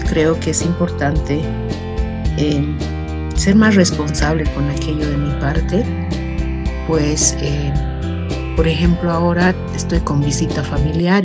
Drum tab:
CC |--------|--------|x-------|--------|
HH |xxxxxxxx|xxxxxxxx|-xxxxxxx|xxxxxxxx|
SD |--o---o-|--o---o-|--o---o-|--o---o-|
BD |o---o--o|o---o--o|o---o--o|o---o--o|

CC |--------|
HH |xxxxxxxx|
SD |--o---o-|
BD |o---o--o|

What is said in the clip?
creo que es importante eh, ser más responsable con aquello de mi parte, pues, eh, por ejemplo, ahora estoy con visita familiar